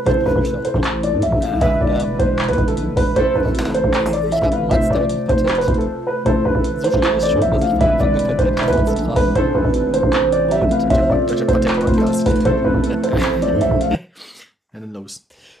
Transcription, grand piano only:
0, 0, Header, 1, 2, 480
1, 0, Start_track
1, 0, Key_signature, 0, "minor"
1, 0, Tempo, 387097
1, 81, Time_signature, 4, 2, 24, 8
1, 17299, End_track
2, 0, Start_track
2, 0, Title_t, "Grand piano"
2, 0, Program_c, 0, 0
2, 79, Note_on_c, 0, 72, 97
2, 307, Note_off_c, 0, 72, 0
2, 321, Note_on_c, 0, 71, 82
2, 772, Note_off_c, 0, 71, 0
2, 802, Note_on_c, 0, 72, 75
2, 1253, Note_off_c, 0, 72, 0
2, 1281, Note_on_c, 0, 74, 86
2, 1508, Note_off_c, 0, 74, 0
2, 1523, Note_on_c, 0, 76, 73
2, 1749, Note_off_c, 0, 76, 0
2, 1763, Note_on_c, 0, 77, 78
2, 1989, Note_off_c, 0, 77, 0
2, 2002, Note_on_c, 0, 76, 98
2, 2229, Note_off_c, 0, 76, 0
2, 2242, Note_on_c, 0, 74, 87
2, 2692, Note_off_c, 0, 74, 0
2, 2719, Note_on_c, 0, 72, 84
2, 3058, Note_off_c, 0, 72, 0
2, 3082, Note_on_c, 0, 71, 78
2, 3309, Note_off_c, 0, 71, 0
2, 3319, Note_on_c, 0, 69, 86
2, 3658, Note_off_c, 0, 69, 0
2, 3678, Note_on_c, 0, 71, 81
2, 3907, Note_off_c, 0, 71, 0
2, 3923, Note_on_c, 0, 72, 105
2, 4149, Note_off_c, 0, 72, 0
2, 4158, Note_on_c, 0, 71, 78
2, 4610, Note_off_c, 0, 71, 0
2, 4642, Note_on_c, 0, 72, 83
2, 5093, Note_off_c, 0, 72, 0
2, 5121, Note_on_c, 0, 74, 82
2, 5348, Note_off_c, 0, 74, 0
2, 5361, Note_on_c, 0, 76, 80
2, 5588, Note_off_c, 0, 76, 0
2, 5601, Note_on_c, 0, 77, 81
2, 5828, Note_off_c, 0, 77, 0
2, 5839, Note_on_c, 0, 76, 100
2, 6067, Note_off_c, 0, 76, 0
2, 6086, Note_on_c, 0, 74, 81
2, 6535, Note_off_c, 0, 74, 0
2, 6561, Note_on_c, 0, 72, 88
2, 6899, Note_off_c, 0, 72, 0
2, 6921, Note_on_c, 0, 71, 74
2, 7148, Note_off_c, 0, 71, 0
2, 7163, Note_on_c, 0, 69, 84
2, 7501, Note_off_c, 0, 69, 0
2, 7522, Note_on_c, 0, 71, 76
2, 7749, Note_off_c, 0, 71, 0
2, 7759, Note_on_c, 0, 72, 98
2, 7987, Note_off_c, 0, 72, 0
2, 8000, Note_on_c, 0, 71, 81
2, 8451, Note_off_c, 0, 71, 0
2, 8481, Note_on_c, 0, 72, 76
2, 8932, Note_off_c, 0, 72, 0
2, 8961, Note_on_c, 0, 74, 87
2, 9188, Note_off_c, 0, 74, 0
2, 9201, Note_on_c, 0, 76, 76
2, 9428, Note_off_c, 0, 76, 0
2, 9441, Note_on_c, 0, 77, 79
2, 9668, Note_off_c, 0, 77, 0
2, 9681, Note_on_c, 0, 76, 101
2, 9908, Note_off_c, 0, 76, 0
2, 9922, Note_on_c, 0, 74, 93
2, 10372, Note_off_c, 0, 74, 0
2, 10398, Note_on_c, 0, 72, 86
2, 10738, Note_off_c, 0, 72, 0
2, 10761, Note_on_c, 0, 71, 80
2, 10989, Note_off_c, 0, 71, 0
2, 11000, Note_on_c, 0, 69, 89
2, 11339, Note_off_c, 0, 69, 0
2, 11359, Note_on_c, 0, 71, 84
2, 11587, Note_off_c, 0, 71, 0
2, 11604, Note_on_c, 0, 72, 105
2, 11830, Note_off_c, 0, 72, 0
2, 11838, Note_on_c, 0, 71, 80
2, 12290, Note_off_c, 0, 71, 0
2, 12322, Note_on_c, 0, 72, 81
2, 12772, Note_off_c, 0, 72, 0
2, 12800, Note_on_c, 0, 74, 87
2, 13028, Note_off_c, 0, 74, 0
2, 13042, Note_on_c, 0, 76, 78
2, 13269, Note_off_c, 0, 76, 0
2, 13280, Note_on_c, 0, 77, 82
2, 13508, Note_off_c, 0, 77, 0
2, 13519, Note_on_c, 0, 76, 99
2, 13747, Note_off_c, 0, 76, 0
2, 13765, Note_on_c, 0, 74, 84
2, 14214, Note_off_c, 0, 74, 0
2, 14240, Note_on_c, 0, 72, 91
2, 14579, Note_off_c, 0, 72, 0
2, 14600, Note_on_c, 0, 71, 78
2, 14828, Note_off_c, 0, 71, 0
2, 14845, Note_on_c, 0, 69, 89
2, 15181, Note_off_c, 0, 69, 0
2, 15202, Note_on_c, 0, 71, 77
2, 15429, Note_off_c, 0, 71, 0
2, 15440, Note_on_c, 0, 72, 102
2, 15668, Note_off_c, 0, 72, 0
2, 15681, Note_on_c, 0, 71, 79
2, 16132, Note_off_c, 0, 71, 0
2, 16162, Note_on_c, 0, 72, 77
2, 16613, Note_off_c, 0, 72, 0
2, 16642, Note_on_c, 0, 74, 86
2, 16869, Note_off_c, 0, 74, 0
2, 16882, Note_on_c, 0, 76, 77
2, 17109, Note_off_c, 0, 76, 0
2, 17122, Note_on_c, 0, 77, 80
2, 17299, Note_off_c, 0, 77, 0
2, 17299, End_track
0, 0, End_of_file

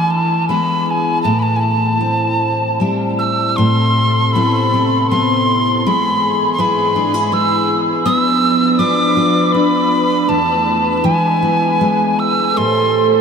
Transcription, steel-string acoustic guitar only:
0, 0, Header, 1, 2, 480
1, 0, Start_track
1, 0, Key_signature, 0, "minor"
1, 0, Tempo, 757576
1, 772, Time_signature, 3, 2, 24, 8
1, 1258, Tempo, 779221
1, 3178, Tempo, 738007
1, 6058, Tempo, 761421
1, 8375, End_track
2, 0, Start_track
2, 0, Title_t, "Steel-string acoustic guitar"
2, 0, Program_c, 0, 25
2, 0, Note_on_c, 0, 52, 68
2, 0, Note_on_c, 0, 64, 55
2, 311, Note_on_c, 0, 56, 50
2, 316, Note_on_c, 0, 59, 48
2, 317, Note_off_c, 0, 64, 0
2, 320, Note_on_c, 0, 64, 46
2, 789, Note_on_c, 0, 45, 62
2, 790, Note_off_c, 0, 64, 0
2, 793, Note_on_c, 0, 64, 53
2, 829, Note_off_c, 0, 56, 0
2, 831, Note_off_c, 0, 59, 0
2, 1270, Note_on_c, 0, 60, 47
2, 1759, Note_on_c, 0, 55, 45
2, 1764, Note_off_c, 0, 60, 0
2, 1764, Note_off_c, 0, 64, 0
2, 1766, Note_on_c, 0, 60, 38
2, 1767, Note_on_c, 0, 64, 49
2, 2028, Note_off_c, 0, 52, 0
2, 2233, Note_off_c, 0, 45, 0
2, 2240, Note_on_c, 0, 45, 66
2, 2288, Note_off_c, 0, 55, 0
2, 2717, Note_off_c, 0, 60, 0
2, 2717, Note_on_c, 0, 59, 50
2, 2720, Note_on_c, 0, 60, 50
2, 2721, Note_off_c, 0, 64, 0
2, 2724, Note_on_c, 0, 64, 52
2, 2944, Note_off_c, 0, 60, 0
2, 2952, Note_on_c, 0, 60, 49
2, 3183, Note_off_c, 0, 59, 0
2, 3186, Note_on_c, 0, 59, 51
2, 3672, Note_off_c, 0, 45, 0
2, 3674, Note_on_c, 0, 56, 71
2, 3721, Note_off_c, 0, 60, 0
2, 4139, Note_off_c, 0, 59, 0
2, 4142, Note_on_c, 0, 59, 60
2, 4146, Note_off_c, 0, 64, 0
2, 4146, Note_on_c, 0, 64, 49
2, 4149, Note_on_c, 0, 68, 65
2, 4382, Note_off_c, 0, 64, 0
2, 4385, Note_on_c, 0, 62, 54
2, 4503, Note_off_c, 0, 62, 0
2, 4503, Note_on_c, 0, 64, 48
2, 4619, Note_off_c, 0, 59, 0
2, 4621, Note_on_c, 0, 59, 57
2, 5096, Note_off_c, 0, 56, 0
2, 5098, Note_off_c, 0, 59, 0
2, 5098, Note_on_c, 0, 59, 77
2, 5144, Note_off_c, 0, 64, 0
2, 5145, Note_off_c, 0, 68, 0
2, 5576, Note_on_c, 0, 62, 60
2, 5579, Note_on_c, 0, 65, 57
2, 5583, Note_on_c, 0, 71, 66
2, 5813, Note_off_c, 0, 65, 0
2, 5821, Note_on_c, 0, 65, 57
2, 6059, Note_off_c, 0, 62, 0
2, 6066, Note_on_c, 0, 62, 54
2, 6535, Note_on_c, 0, 40, 65
2, 6585, Note_off_c, 0, 62, 0
2, 6585, Note_off_c, 0, 65, 0
2, 7006, Note_off_c, 0, 59, 0
2, 7009, Note_on_c, 0, 52, 69
2, 7058, Note_off_c, 0, 40, 0
2, 7252, Note_on_c, 0, 59, 51
2, 7495, Note_on_c, 0, 56, 48
2, 7804, Note_off_c, 0, 71, 0
2, 7975, Note_on_c, 0, 45, 68
2, 8024, Note_off_c, 0, 59, 0
2, 8026, Note_off_c, 0, 56, 0
2, 8375, Note_off_c, 0, 45, 0
2, 8375, Note_off_c, 0, 52, 0
2, 8375, End_track
0, 0, End_of_file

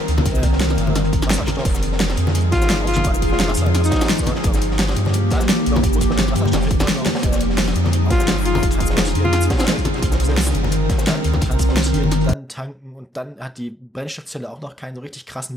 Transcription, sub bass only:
0, 0, Header, 1, 2, 480
1, 0, Start_track
1, 0, Key_signature, -4, "minor"
1, 0, Tempo, 348837
1, 352, Time_signature, 4, 2, 24, 8
1, 16972, End_track
2, 0, Start_track
2, 0, Title_t, "Sub bass"
2, 0, Program_c, 0, 38
2, 111, Note_on_c, 0, 38, 83
2, 329, Note_off_c, 0, 38, 0
2, 353, Note_on_c, 0, 36, 98
2, 1054, Note_off_c, 0, 36, 0
2, 1072, Note_on_c, 0, 31, 88
2, 1534, Note_off_c, 0, 31, 0
2, 1550, Note_on_c, 0, 31, 102
2, 1668, Note_off_c, 0, 31, 0
2, 1683, Note_on_c, 0, 31, 83
2, 1896, Note_off_c, 0, 31, 0
2, 2272, Note_on_c, 0, 29, 99
2, 2974, Note_off_c, 0, 29, 0
2, 2990, Note_on_c, 0, 41, 88
2, 3472, Note_on_c, 0, 31, 81
2, 3492, Note_off_c, 0, 41, 0
2, 4174, Note_off_c, 0, 31, 0
2, 4191, Note_on_c, 0, 29, 95
2, 4894, Note_off_c, 0, 29, 0
2, 4912, Note_on_c, 0, 41, 88
2, 5374, Note_off_c, 0, 41, 0
2, 6112, Note_on_c, 0, 31, 100
2, 6814, Note_off_c, 0, 31, 0
2, 6831, Note_on_c, 0, 43, 89
2, 7294, Note_off_c, 0, 43, 0
2, 7793, Note_on_c, 0, 34, 81
2, 8010, Note_off_c, 0, 34, 0
2, 8029, Note_on_c, 0, 31, 97
2, 8732, Note_off_c, 0, 31, 0
2, 8753, Note_on_c, 0, 43, 87
2, 8983, Note_off_c, 0, 43, 0
2, 8991, Note_on_c, 0, 29, 103
2, 9454, Note_off_c, 0, 29, 0
2, 9951, Note_on_c, 0, 29, 99
2, 10654, Note_off_c, 0, 29, 0
2, 10673, Note_on_c, 0, 41, 87
2, 11150, Note_on_c, 0, 31, 84
2, 11171, Note_off_c, 0, 41, 0
2, 11853, Note_off_c, 0, 31, 0
2, 11873, Note_on_c, 0, 29, 99
2, 12575, Note_off_c, 0, 29, 0
2, 12594, Note_on_c, 0, 41, 88
2, 13055, Note_off_c, 0, 41, 0
2, 13791, Note_on_c, 0, 36, 99
2, 14494, Note_off_c, 0, 36, 0
2, 14511, Note_on_c, 0, 31, 88
2, 14974, Note_off_c, 0, 31, 0
2, 15473, Note_on_c, 0, 38, 84
2, 15690, Note_off_c, 0, 38, 0
2, 15712, Note_on_c, 0, 36, 98
2, 16414, Note_off_c, 0, 36, 0
2, 16433, Note_on_c, 0, 31, 88
2, 16895, Note_off_c, 0, 31, 0
2, 16912, Note_on_c, 0, 31, 102
2, 16972, Note_off_c, 0, 31, 0
2, 16972, End_track
0, 0, End_of_file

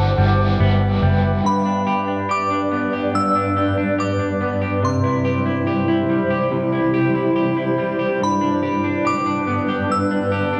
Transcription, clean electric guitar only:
0, 0, Header, 1, 2, 480
1, 0, Start_track
1, 0, Key_signature, 1, "major"
1, 0, Tempo, 845070
1, 821, Time_signature, 4, 2, 24, 8
1, 6018, End_track
2, 0, Start_track
2, 0, Title_t, "Clean electric guitar"
2, 0, Program_c, 0, 27
2, 0, Note_on_c, 0, 50, 79
2, 102, Note_on_c, 0, 55, 57
2, 343, Note_on_c, 0, 59, 65
2, 580, Note_off_c, 0, 55, 0
2, 583, Note_on_c, 0, 55, 57
2, 819, Note_on_c, 0, 43, 69
2, 891, Note_off_c, 0, 50, 0
2, 939, Note_off_c, 0, 59, 0
2, 941, Note_on_c, 0, 62, 48
2, 1061, Note_on_c, 0, 67, 52
2, 1174, Note_off_c, 0, 62, 0
2, 1180, Note_on_c, 0, 62, 51
2, 1299, Note_off_c, 0, 67, 0
2, 1302, Note_on_c, 0, 67, 61
2, 1416, Note_off_c, 0, 62, 0
2, 1423, Note_on_c, 0, 62, 51
2, 1540, Note_off_c, 0, 55, 0
2, 1542, Note_on_c, 0, 59, 56
2, 1663, Note_off_c, 0, 67, 0
2, 1666, Note_on_c, 0, 67, 52
2, 1778, Note_off_c, 0, 43, 0
2, 1784, Note_on_c, 0, 43, 74
2, 1897, Note_off_c, 0, 62, 0
2, 1904, Note_on_c, 0, 62, 52
2, 2022, Note_off_c, 0, 67, 0
2, 2024, Note_on_c, 0, 67, 50
2, 2137, Note_off_c, 0, 62, 0
2, 2143, Note_on_c, 0, 62, 51
2, 2260, Note_off_c, 0, 67, 0
2, 2262, Note_on_c, 0, 67, 57
2, 2374, Note_off_c, 0, 62, 0
2, 2381, Note_on_c, 0, 62, 42
2, 2497, Note_off_c, 0, 59, 0
2, 2504, Note_on_c, 0, 59, 53
2, 2619, Note_off_c, 0, 67, 0
2, 2621, Note_on_c, 0, 67, 52
2, 2741, Note_on_c, 0, 48, 68
2, 2789, Note_off_c, 0, 62, 0
2, 2790, Note_off_c, 0, 59, 0
2, 2791, Note_off_c, 0, 43, 0
2, 2860, Note_on_c, 0, 64, 50
2, 2978, Note_off_c, 0, 67, 0
2, 2980, Note_on_c, 0, 67, 53
2, 3092, Note_off_c, 0, 64, 0
2, 3099, Note_on_c, 0, 64, 51
2, 3217, Note_off_c, 0, 67, 0
2, 3219, Note_on_c, 0, 67, 57
2, 3334, Note_off_c, 0, 64, 0
2, 3341, Note_on_c, 0, 64, 56
2, 3463, Note_on_c, 0, 55, 57
2, 3578, Note_off_c, 0, 67, 0
2, 3581, Note_on_c, 0, 67, 55
2, 3693, Note_off_c, 0, 48, 0
2, 3700, Note_on_c, 0, 48, 67
2, 3813, Note_off_c, 0, 64, 0
2, 3819, Note_on_c, 0, 64, 50
2, 3939, Note_off_c, 0, 67, 0
2, 3941, Note_on_c, 0, 67, 57
2, 4051, Note_off_c, 0, 64, 0
2, 4058, Note_on_c, 0, 64, 48
2, 4177, Note_off_c, 0, 67, 0
2, 4179, Note_on_c, 0, 67, 60
2, 4292, Note_off_c, 0, 64, 0
2, 4298, Note_on_c, 0, 64, 42
2, 4417, Note_off_c, 0, 55, 0
2, 4419, Note_on_c, 0, 55, 54
2, 4537, Note_off_c, 0, 67, 0
2, 4539, Note_on_c, 0, 67, 53
2, 4660, Note_on_c, 0, 43, 70
2, 4708, Note_off_c, 0, 48, 0
2, 4708, Note_off_c, 0, 64, 0
2, 4777, Note_on_c, 0, 62, 50
2, 4897, Note_off_c, 0, 67, 0
2, 4900, Note_on_c, 0, 67, 56
2, 5013, Note_off_c, 0, 62, 0
2, 5020, Note_on_c, 0, 62, 51
2, 5137, Note_off_c, 0, 67, 0
2, 5139, Note_on_c, 0, 67, 61
2, 5253, Note_off_c, 0, 62, 0
2, 5260, Note_on_c, 0, 62, 57
2, 5378, Note_off_c, 0, 55, 0
2, 5380, Note_on_c, 0, 59, 55
2, 5498, Note_off_c, 0, 67, 0
2, 5501, Note_on_c, 0, 67, 60
2, 5614, Note_off_c, 0, 43, 0
2, 5620, Note_on_c, 0, 43, 69
2, 5736, Note_off_c, 0, 62, 0
2, 5743, Note_on_c, 0, 62, 53
2, 5859, Note_off_c, 0, 67, 0
2, 5861, Note_on_c, 0, 67, 55
2, 5973, Note_off_c, 0, 62, 0
2, 5980, Note_on_c, 0, 62, 52
2, 6018, Note_off_c, 0, 43, 0
2, 6018, Note_off_c, 0, 59, 0
2, 6018, Note_off_c, 0, 62, 0
2, 6018, Note_off_c, 0, 67, 0
2, 6018, End_track
0, 0, End_of_file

